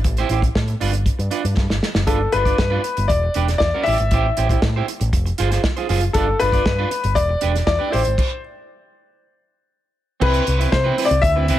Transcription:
0.04 A1, muted clean electric guitar stroke, kick, closed hi-hat
0.17 E4 G4 C5, closed hi-hat
0.29 A1 E4 G4 C5, closed hi-hat
0.42 muted clean electric guitar stroke, kick, closed hi-hat
0.55 A2, kick, snare
0.68 muted clean electric guitar stroke, closed hi-hat
0.80 G1 D4 F4 B4, open hi-hat
0.93 muted clean electric guitar stroke, closed hi-hat
1.06 kick, closed hi-hat
1.19 G2, muted clean electric guitar stroke, closed hi-hat
1.31 D4 F4 B4, closed hi-hat
1.44 G2, muted clean electric guitar stroke, closed hi-hat
1.57 G2, muted clean electric guitar stroke, kick, snare
1.70 G1, muted clean electric guitar stroke, snare
1.83 snare
1.94 F#1, muted clean electric guitar stroke, snare
2.07 G1 D4 F4 A4 B4, kick, closed hi-hat
2.21 muted clean electric guitar stroke
2.32 G1 D4 F4 B4, closed hi-hat
2.45 D4 F4 D5, kick, closed hi-hat
2.58 G2, kick, snare
2.70 D4 F4 B4
2.84 muted clean electric guitar stroke, closed hi-hat
2.97 G1, muted clean electric guitar stroke, closed hi-hat
3.08 E1 D5, muted clean electric guitar stroke, kick, closed hi-hat
3.23 muted clean electric guitar stroke
3.34 E1 D4 G4 B4, closed hi-hat
3.48 muted clean electric guitar stroke, snare, closed hi-hat
3.58 E2 D5, muted clean electric guitar stroke, kick, snare
3.74 D4 G4 B4
3.83 A1 E4 G4 E5, open hi-hat
3.88 D5
3.98 G#1, muted clean electric guitar stroke, closed hi-hat
4.11 A1 E4 G4 C5, kick, closed hi-hat
4.37 A1 E4 G4 C5, closed hi-hat
4.49 E4 G4 C5, kick, closed hi-hat
4.62 A2, muted clean electric guitar stroke, kick, snare
4.76 E4 G4 C5
4.88 muted clean electric guitar stroke, closed hi-hat
5.00 A1, muted clean electric guitar stroke, closed hi-hat
5.13 F1, muted clean electric guitar stroke, kick, closed hi-hat
5.26 muted clean electric guitar stroke, closed hi-hat
5.38 G1 F4 G#4 C5, closed hi-hat
5.51 F4 G#4 C5, snare, closed hi-hat
5.64 muted clean electric guitar stroke, kick, snare
5.77 F4 G#4 C5, closed hi-hat
5.89 F#1 F4 G#4 C5, open hi-hat
6.01 muted clean electric guitar stroke, closed hi-hat
6.13 G1 D4 F4 A4 B4, kick, closed hi-hat
6.28 muted clean electric guitar stroke
6.39 G1 D4 F4 B4, closed hi-hat
6.52 D4 F4 D5, kick, closed hi-hat
6.66 G2, muted clean electric guitar stroke, kick, snare
6.79 D4 F4 B4
6.91 muted clean electric guitar stroke, closed hi-hat
7.03 G1, muted clean electric guitar stroke, closed hi-hat
7.15 E1 D5, muted clean electric guitar stroke, kick, closed hi-hat
7.29 muted clean electric guitar stroke
7.41 E1 D4 G4 B4, closed hi-hat
7.54 muted clean electric guitar stroke, snare, closed hi-hat
7.66 E2 D5, muted clean electric guitar stroke, kick, snare
7.79 D4 G4 B4
7.90 A1 E4 G4 C5 D5, open hi-hat
8.04 G#1, muted clean electric guitar stroke, closed hi-hat
8.18 kick, crash
10.20 C2 C4 E4 B4, kick, crash
10.34 closed hi-hat
10.46 C2, muted clean electric guitar stroke, closed hi-hat
10.59 C4 E4 B4, closed hi-hat
10.72 C3 C5, kick, snare
10.84 C4 E4 B4
10.97 C4 E4 B4, open hi-hat
11.05 D5
11.11 C2, muted clean electric guitar stroke, closed hi-hat
11.22 D2 E5, muted clean electric guitar stroke, kick, closed hi-hat
11.36 C4 E4 B4
11.48 C2 C4 E4 B4, closed hi-hat

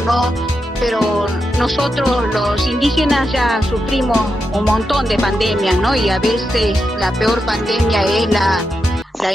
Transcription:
Already playing: E2 G#3 B3 E4 B4
0.10 E3, cabasa
0.22 E2 E3, closed hi-hat
0.35 E2 E3, kick, cabasa
0.48 E2 B3, kick, closed hi-hat, cabasa
0.62 E4, cabasa
0.75 E1 B3, closed hi-hat
0.88 B3, cabasa
1.01 E2 E4 G#4, snare, closed hi-hat, cabasa
1.15 E3, cabasa
1.27 E2 E3 A4, closed hi-hat
1.41 B3, cabasa
1.53 B1 F#3 B3 D#4, kick, closed hi-hat, cabasa
1.67 B3, cabasa
1.79 B1 B3 D#4 F#4 B4, closed hi-hat
1.92 B3, cabasa
2.05 B1 B3, snare, closed hi-hat, cabasa
2.19 B3 D#4 F#4 B4, cabasa
2.32 B1 B3 D#5, closed hi-hat
2.45 B1 B3, kick, cabasa
2.58 B1 B3 D#4 F#4 B4 C#5, kick, closed hi-hat, cabasa
2.71 B4, cabasa
2.84 B1 B4, closed hi-hat
2.97 B3 D#4 F#4 A4 B4, cabasa
3.10 B1 B3 A4, snare, closed hi-hat, cabasa
3.23 B3, cabasa
3.36 B1 A3 C#4 D#4 F#4 G#4 A4, closed hi-hat
3.49 F#4, cabasa
3.62 F#1 F#3 A3 C#4 A4, kick, closed hi-hat, cabasa
3.75 F#3, cabasa
3.88 F#1 A3 C#4 F#4 A4, closed hi-hat
4.01 F#3, cabasa
4.14 F#1 F#3, snare, closed hi-hat, cabasa
4.27 F#3 A3 C#4 F#4 A4, cabasa
4.41 F#1 F#3, closed hi-hat
4.54 F#1 F#3, kick, cabasa
4.66 F#1 A3 C#4 F#4 A4, kick, closed hi-hat, cabasa
4.80 F#4, cabasa
4.93 F#1 F#4, closed hi-hat
5.06 A3 C#4 F#4 G#4, cabasa
5.18 F#1 F#3 G#4, snare, closed hi-hat, cabasa
5.32 F#3, cabasa
5.45 F#1 A3 B3 D#4 F#4 A4 B4, closed hi-hat
5.58 C#4, cabasa
5.70 B1 B3 D#4, kick, closed hi-hat, cabasa
5.84 B3, cabasa
5.97 B1 B3 D#4 F#4 B4, closed hi-hat
6.10 B3, cabasa
6.23 B1 B3, snare, closed hi-hat, cabasa
6.36 B3 D#4 F#4 B4, cabasa
6.49 B1 B3 D#5, closed hi-hat
6.62 B1 B3, kick, cabasa
6.75 B1 B3 D#4 F#4 B4, kick, closed hi-hat, cabasa
6.88 B4, cabasa
7.01 B1 B4, closed hi-hat
7.14 B3 D#4 F#4 A4 B4, cabasa
7.28 B1 B3 A4, snare, closed hi-hat, cabasa
7.41 B3, cabasa
7.53 B1 B3 D#4 E4 G#4 B4, closed hi-hat
7.66 F#4, cabasa
7.79 E2 E3 G#3 E4, kick, closed hi-hat, cabasa
7.92 E3, cabasa
8.06 E2 B3 E4 G#4 B4, closed hi-hat
8.19 E3, cabasa
8.31 E2 E3, snare, closed hi-hat, cabasa
8.45 E3 B3 E4 G#4 B4, cabasa
8.58 E2 E3, closed hi-hat
8.70 E2 E3, kick, cabasa
8.84 E2 B3 E4 G#4 B4, kick, closed hi-hat, cabasa
8.97 E4, cabasa

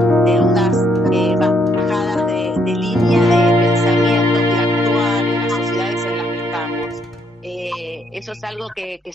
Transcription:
Already playing: A#2 F#3 D#4 F4 F#4 A#4
0.10 D#4
0.40 F#3
0.71 A#3 D#4
1.06 F#3
1.40 D#4
1.75 D#4 F#4 A#4
2.15 D#4
2.56 F#3
2.93 A#2 D4 F4 A#4
3.02 F3
3.09 A#3
3.16 F4
3.24 A#4
3.30 F5

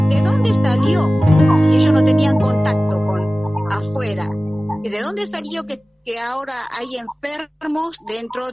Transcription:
Already playing: G#2 D#3 C4 G#4
0.14 C4
0.49 C4
0.85 G#4
1.22 G#2
1.26 D#3
1.32 C4
1.39 D#4
2.40 G#4
2.45 C5

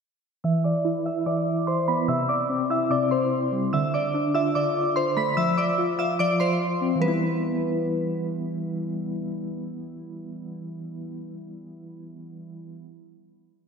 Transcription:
0.44 E3 E5 E6
0.64 E3 D5 D6
0.85 E4
1.06 E5 E6
1.26 E3 D5 D6
1.47 E3
1.67 C5 C6
1.88 B3 B5 B6
2.08 C3 E5 E6
2.29 C3 D5 D6
2.50 C4
2.70 E4 E5 E6
2.90 C3 D5 D6
3.11 C3 C5 C6
3.52 G3
3.73 D3 E5 E6
3.93 D3 D5 D6
4.14 D4
4.34 F4 E5 E6
4.55 D3 D5 D6
4.76 D3
4.96 C5 C6
5.17 A3 B5 B6
5.37 F3 E5 E6
5.57 F3 D5 D6
5.78 F4
5.99 E5 F5 E6
6.19 F3 D5 D6
6.40 F3 C5 C6
6.81 C4
6.96 E3
7.00 G3 B4
7.04 B3 E4

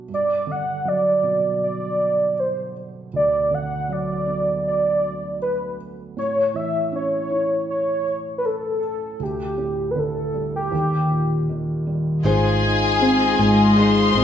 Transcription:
Already playing: F#4
0.09 G2
0.14 D5
0.47 D3
0.51 F#5
0.85 F#3 D5
1.23 B2
1.63 D5
2.39 C5
3.13 D2 D5
3.51 D3 F#5
3.89 F#3 D5
4.27 B3
4.67 D5
5.42 B4
6.17 A2 C#5
6.54 E3 E5
6.92 C#4 C#5
7.30 E4
7.70 C#5
8.38 B4
8.45 A4
9.20 D2 G4
9.58 A2
9.91 B4
9.96 D3 A4
10.34 G3
10.56 G4
10.72 D#2
11.11 A#2
11.49 D#3
11.87 G3
12.23 G#1 G#3 D#4 F4 G#4 C5 D#5 F5 G#5 C6
12.63 D#4
13.00 G#3 C4
13.37 G#1 G#3 D#4 F4 C5
13.75 G#3 D#4 F4 C5 C6
14.12 G#1 D#4 F4 C5
14.17 C4

